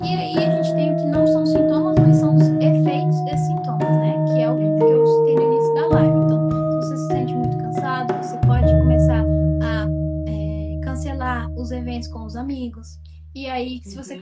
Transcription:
Already playing: bronze metallophone E3 F#4, kettle gongs E3
0.00 bronze metallophone F#5
0.18 kendang slap
0.34 bronze metallophone E3 E4 E5, kettle gongs E4 D#5, kendang high
0.57 kendang slap
0.74 kettle gongs D#5, bronze metallophone E5
1.13 bronze metallophone D#4 D#5, kettle gongs E4 D#5, kendang low
1.55 bronze metallophone D#5, kendang high, kendang low
1.76 kendang slap
1.97 bronze metallophone D#3 D#4 D#5, kettle gongs D#3 F#5, kendang high, kendang low
2.18 kendang slap
2.40 kettle gongs D#5, bronze metallophone D#5, kendang high
2.63 kendang slap
2.86 kettle gongs E4 F#5, bronze metallophone F#4 F#5
3.09 kendang slap
3.33 bronze metallophone F#5, kendang low
3.57 kendang slap
3.80 bronze metallophone D#3 D#4 D#5, kettle gongs D#4 A#5, kendang high
4.07 kendang slap
4.30 bronze metallophone D#5, kettle gongs D#5
4.58 kendang slap
4.81 kettle gongs E4 A#5, bronze metallophone A#4 A#5
5.10 kendang slap
5.36 bronze metallophone A#5, kendang high
5.65 kendang slap
5.90 kettle gongs D#3 F#5, bronze metallophone D#4 D#5 D#6, kendang low
6.22 kendang slap
6.49 kettle gongs D#5, bronze metallophone D#6, kendang low
6.82 kendang slap
7.10 kettle gongs E4 F#5, bronze metallophone F#4 F#5, kendang low
7.44 kendang low
7.75 bronze metallophone F#5, kendang high
8.09 kendang high
8.43 kendang low
8.54 kettle gongs D#2
8.61 bronze metallophone D#3 D#4 D#5, kettle gongs D#5

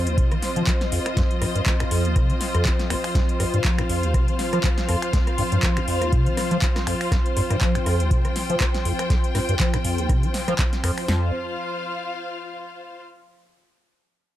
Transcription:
Already playing: analog synth pad F3 C4 C5, string section F4 C5 D#5
0.07 acid bass D#2, closed hi-hat
0.18 acid bass C3, kick, closed hi-hat
0.32 acid bass F3, cross-stick, closed hi-hat
0.42 snare, open hi-hat
0.56 acid bass F3, closed hi-hat
0.67 acid bass F3, kick, cross-stick, clap, closed hi-hat
0.81 snare, closed hi-hat
0.92 acid bass F2, open hi-hat
1.06 finger snap, cross-stick, closed hi-hat
1.17 acid bass F2, kick, snare, closed hi-hat
1.31 closed hi-hat
1.42 acid bass G2, cross-stick, open hi-hat
1.55 acid bass G2, closed hi-hat
1.66 acid bass F3, kick, clap, closed hi-hat
1.80 acid bass D#2, finger snap, cross-stick, closed hi-hat
1.91 acid bass F2, open hi-hat
2.05 acid bass D#2, closed hi-hat
2.16 acid bass C3, kick, cross-stick, closed hi-hat
2.30 acid bass F3, closed hi-hat
2.41 snare, open hi-hat
2.55 acid bass F2, cross-stick, closed hi-hat
2.65 acid bass D#2, kick, clap, closed hi-hat
2.79 snare, closed hi-hat
2.90 acid bass D#2, finger snap, cross-stick, open hi-hat
3.04 finger snap, open hi-hat
3.15 acid bass F2, analog synth pad C5, kick, snare, closed hi-hat
3.29 closed hi-hat
3.40 acid bass G2, cross-stick, open hi-hat
3.54 acid bass G2, string section F5, closed hi-hat
3.65 acid bass F3, kick, clap, closed hi-hat
3.79 acid bass D#2, finger snap, cross-stick, closed hi-hat
3.89 acid bass F2, open hi-hat
4.03 acid bass D#2, closed hi-hat
4.14 acid bass C3, kick, cross-stick, closed hi-hat
4.28 acid bass F3, closed hi-hat
4.39 snare, open hi-hat
4.53 acid bass F3, cross-stick, closed hi-hat
4.64 acid bass F3, kick, clap, closed hi-hat
4.78 snare, closed hi-hat
4.89 acid bass F2, cross-stick, open hi-hat
5.02 finger snap, closed hi-hat
5.13 acid bass F2, kick, snare, closed hi-hat
5.27 cross-stick, closed hi-hat
5.38 acid bass G2, open hi-hat
5.52 acid bass G2, closed hi-hat
5.63 acid bass F3, kick, cross-stick, clap, closed hi-hat
5.77 acid bass D#2, finger snap, closed hi-hat
5.88 acid bass F2, open hi-hat
6.02 acid bass D#2, cross-stick, closed hi-hat
6.13 acid bass C3, kick, closed hi-hat
6.26 acid bass F3, closed hi-hat
6.37 cross-stick, snare, open hi-hat
6.51 acid bass F3, closed hi-hat
6.62 acid bass F3, kick, clap, closed hi-hat
6.76 cross-stick, snare, closed hi-hat
6.87 acid bass F2, finger snap, open hi-hat
7.01 finger snap, open hi-hat
7.12 acid bass F2, kick, cross-stick, snare, closed hi-hat
7.26 closed hi-hat
7.37 acid bass G2, open hi-hat
7.50 acid bass G2, string section G5, cross-stick, closed hi-hat
7.61 acid bass F3, kick, clap, closed hi-hat
7.75 acid bass D#2, finger snap, closed hi-hat
7.86 acid bass F2, cross-stick, open hi-hat
8.00 acid bass D#2, closed hi-hat
8.11 acid bass C3, kick, closed hi-hat
8.25 acid bass F3, cross-stick, closed hi-hat
8.36 snare, open hi-hat
8.50 acid bass F3, closed hi-hat
8.60 acid bass F3, kick, cross-stick, clap, closed hi-hat
8.74 snare, closed hi-hat
8.85 acid bass F2, open hi-hat
8.99 finger snap, cross-stick, closed hi-hat
9.10 acid bass F2, kick, snare, closed hi-hat
9.24 closed hi-hat
9.35 acid bass G2, cross-stick, snare, open hi-hat
9.49 acid bass G2, closed hi-hat
9.60 acid bass F3, kick, clap, closed hi-hat
9.74 acid bass D#2, finger snap, cross-stick, closed hi-hat
9.85 acid bass F2, open hi-hat
9.98 acid bass D#2, closed hi-hat
10.09 acid bass C3, kick, cross-stick, closed hi-hat
10.23 acid bass F3, closed hi-hat
10.34 snare, open hi-hat
10.48 acid bass F3, cross-stick, closed hi-hat
10.59 acid bass F3, kick, clap, closed hi-hat
10.73 snare, closed hi-hat
10.84 acid bass F2, finger snap, cross-stick, open hi-hat
10.98 finger snap, open hi-hat
11.08 acid bass F2, analog synth pad F3 C4 C5, string section F4, snare
11.17 string section C5
11.25 string section F5

